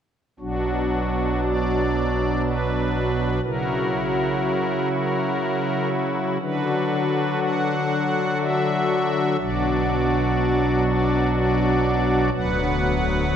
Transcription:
0.39 B1 B2 F#3 D4 F#4
1.44 D5
2.45 B4
3.44 C#3 F#3 E4 F#4 A#4
4.93 A#4
6.41 D3 F#3 D4 F#4 B4
7.41 F#5
8.40 E5
9.39 B1 B2 F#3 D4 F#4 D5
10.87 D5
11.35 D5
12.34 D1 D2 F#3 B3 B4 F#5

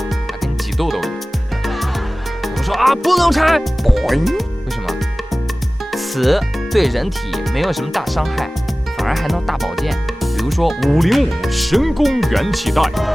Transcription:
Already playing: F1 A#4 C5
0.00 G#3 D#4 G4 G#4 A#4
0.11 A#4, kick, shaker
0.29 cross-stick
0.42 A#1 G#3 C#4 F4 A#4, shaker
0.59 cross-stick, shaker
0.72 kick, shaker
0.90 G#4
1.03 G#3 C#4 F4 A#4 C5, cross-stick, shaker
1.22 shaker
1.34 kick, shaker
1.52 G#1 A#4
1.64 G#3 C#4 F4 A#4 C#5, cross-stick, shaker
1.82 C2, shaker
1.95 F1 G#3 D#4 G4 A#4, kick, shaker
2.26 A#4, shaker
2.43 G#3 D#4 G4 G#4 A#4, cross-stick, shaker
2.56 A#4, kick, shaker
2.74 cross-stick
2.87 G#3 D#4 G4 A#4, shaker
3.04 cross-stick, shaker
3.17 C2 A#3 D#4 G4 C5, kick, shaker
3.35 G4
3.48 A#3 D#4 G4 C5, cross-stick, shaker
3.66 A#1, shaker
3.79 C2, kick, shaker
3.96 A#4
4.09 G1 A#3 D#4 G4 C5, cross-stick, shaker
4.26 C5, shaker
4.40 F1 G#3 D#4 G4 A#4, kick, shaker
4.71 A#4, shaker
4.88 G#3 D#4 G4 G#4 A#4, cross-stick, shaker
5.01 A#4, kick, shaker
5.19 cross-stick
5.31 A#1 G#3 C#4 F4 A#4, shaker
5.49 cross-stick, shaker
5.62 kick, shaker
5.80 G#4
5.93 G#3 C#4 F4 A#4 C5, cross-stick, shaker
6.12 shaker
6.23 kick, shaker
6.41 G#1 A#4
6.54 G#3 C#4 F4 A#4 C#5, cross-stick, shaker
6.71 C2, shaker
6.84 F1 G#3 D#4 G4 A#4, kick, shaker
7.15 A#4, shaker
7.33 G#3 D#4 G4 G#4 A#4, cross-stick, shaker
7.46 A#4, kick, shaker
7.64 cross-stick
7.76 G#3 D#4 G4 A#4, shaker
7.94 cross-stick, shaker
8.07 C2 A#3 D#4 G4 C5, kick, shaker
8.25 G4
8.38 A#3 D#4 G4 C5, cross-stick, shaker
8.56 A#1, shaker
8.68 C2, kick, shaker
8.86 A#4
8.99 G1 A#3 D#4 G4 C5, cross-stick, shaker
9.16 C5, shaker
9.29 F1 G#3 D#4 G4 A#4, kick, low conga, shaker
9.60 A#4, high conga, shaker
9.78 G#1 G#3 D#4 G4 G#4 A#4, cross-stick, shaker
9.91 A#4, kick, low conga, shaker
10.09 cross-stick, high conga
10.21 A#1 G#3 C#4 F4 A#4, open hi-hat, shaker
10.39 cross-stick, high conga, shaker
10.52 kick, low conga, shaker
10.70 G#4, high conga
10.83 C2 G#3 C#4 F4 A#4 C5, cross-stick, mid tom, shaker
11.01 mid tom, high conga, shaker
11.13 C#2, kick, clap, shaker
11.31 A#4
11.44 A#1 G#3 C#4 F4 A#4 C#5, cross-stick, high conga, low conga, shaker
11.61 shaker
11.74 F1 G#3 D#4 G4 A#4, kick, low conga, shaker
12.05 A#4, high conga, shaker
12.23 A#1 G#3 D#4 G4 G#4 A#4, cross-stick, shaker
12.36 A#4, kick, low conga, shaker
12.53 cross-stick, high conga
12.66 A#1 G#3 D#4 G4 A#4, open hi-hat, shaker
12.84 cross-stick, high conga, shaker
12.97 C2 A#3 D#4 G4 C5, kick, low conga, shaker

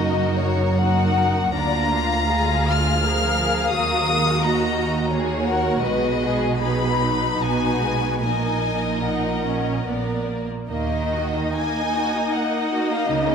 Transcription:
Already playing: F#1 F#2 A#3 D#4 F#4 A#4 D#5
0.39 C#5
0.79 A#3 D#4 F#4 A#4 F#5
1.53 D2 A#3 D4 F4 D5 A#5
1.91 F5
2.28 G#3 F4 G#4
2.67 F4 F6
3.02 F3 G#4 A#4 F5
3.39 G#4
3.72 D#2 F#3 F#4 A#4 D#6
4.09 G#3
4.42 A#3 F#4 D#5 A#5
5.11 A#3 F#4 G#4 C#5
5.45 A#4 F#5
5.82 B1 B2 G#3 B4 D#5
6.21 G#4
6.61 F#3 D#4 G#4 B4 B5
7.00 D#4
7.39 B1 B2 B3 F#4 B4 G#5
7.81 G#3
8.22 A#1 A#2 A#3 D#4 A#4 D#5 G#5
9.05 D#4 F#5
9.46 C#4
9.86 A#1 A#2 B3 A#4 D5
10.28 A#3
10.69 D#2 D#3 A#3 D#4 D#5
10.92 D#4
11.13 F#4
11.35 D#4
11.54 A#3 G#5
11.76 D#4
11.95 F#4
12.15 D#4
12.34 A#3 F#5
12.52 D#4
12.71 F#4
12.90 D#4 F5
13.08 C#2 C#3 A#3 D#5
13.25 C#4

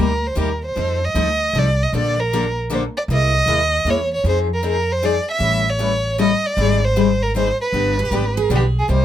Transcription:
0.00 D2 D#4 G4 A#4
0.27 C5
0.35 D#2 C3 G3 A#3 D#4 G4
0.41 A#4
0.65 C5
0.76 F2 F3 C4 D#4 A4
1.04 D#5
1.15 D2 F3 C4 D#4 A4
1.53 C2 F3 C4 D#4 A4
1.58 D5
1.83 D#5
1.93 A#1 D3 F3 A#3 D4 A4 D5
2.20 A#4
2.33 D3 F3 A#3 D4 A4
2.70 D3 F3 A#3 D4 A4 C5
2.97 D5
3.08 C2 C3 G#3 A#3 E4 A#4
3.12 D#5
3.46 D#2 C3 G#3 A#3 E4 A#4
3.85 E2 C3 G#3 A#3 E4 A#4
3.90 C#5
4.14 C#5
4.24 F2 F3 C4 D#4 G#4
4.29 C5
4.54 A#4
4.63 F3 C4 D#4 G#4
4.67 A#4
4.92 C5
5.02 F3 C4 D#4 G#4 D5
5.31 E5
5.39 A1 E3 G3 C#4 E4 A4
5.70 C#5
5.79 E3 G3 C#4 E4 A4
6.18 E3 G3 C#4 E4 A4 D#5
6.46 D5
6.57 G#1 D#3 G3 C4 D#4 G#4
6.85 C5
6.96 D#3 G3 C4 D#4 G#4
7.23 A#4
7.35 D#3 G3 C4 D#4 G#4 C5
7.62 B4
7.72 G1 D3 F3 B3 D4 G4
7.99 G#4
8.05 G4
8.11 G#1 D3 F3 B3 D4 G4
8.37 G#4
8.50 B1 D3 F3 B3 D4 G4 G#4
8.55 G4
8.79 G#4
8.88 C2 C3 G3 A#3 D#4 G4
8.92 C5

